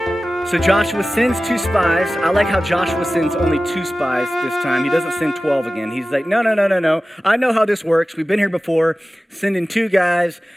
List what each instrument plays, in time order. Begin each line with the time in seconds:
Already playing: kora C4 F4 G4 A4, flute A4
0.06 kora F3, djembe tone
0.23 flute F4, kora A4
0.42 djembe slap
0.58 kora C3, flute E4, djembe slap, djembe bass
0.78 djembe tone
0.85 kora A5
0.93 flute D4, kora G5
1.03 kora E5
1.13 kora F5, djembe slap
1.21 kora E5
1.28 kora G3 D5, flute G4, djembe tone
1.33 flute E4
1.39 kora F5
1.48 kora E5
1.57 kora D5
1.63 flute A4, kora C5, djembe bass
1.73 kora A#4
1.83 kora E4 C5, djembe slap, djembe tone
1.91 kora D5
1.99 flute G4, kora C5
2.09 kora A#4
2.18 kora C5
2.26 kora A#4
2.33 kora G3 A4, flute D4, djembe tone
2.43 kora G4
2.53 kora A4, djembe slap, djembe bass
2.61 kora A#4
2.68 flute E4, kora A4
2.78 kora G4
2.88 kora C3 F4, djembe slap, djembe tone
2.96 kora E4
3.04 kora F4, djembe slap
3.14 kora E4
3.22 kora D4, djembe slap
3.31 kora E4
3.38 kora F3, flute F4, djembe bass
3.42 kora F4 F5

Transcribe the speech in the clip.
So Joshua sends two spies. I like how Joshua sends only two spies this time. He doesn't send 12 again. He's like, no, no, no, no, no. I know how this works. We've been here before, sending two guys,